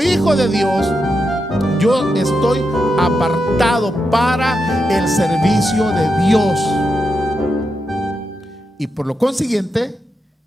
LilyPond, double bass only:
\new Staff \with { instrumentName = "Double bass" } { \clef bass \time 4/4 \key g \minor \tempo 4 = 123 g,,4. d,8 c,8 r8 g,,8 r8 | d,4. d,8 e,8 r8 b,,8 r8 | e,4. e,8 d,8 r8 a,,8 f,,8 | g,,4. d,4. d,8 r8 |
g,,8 r2. r8 | }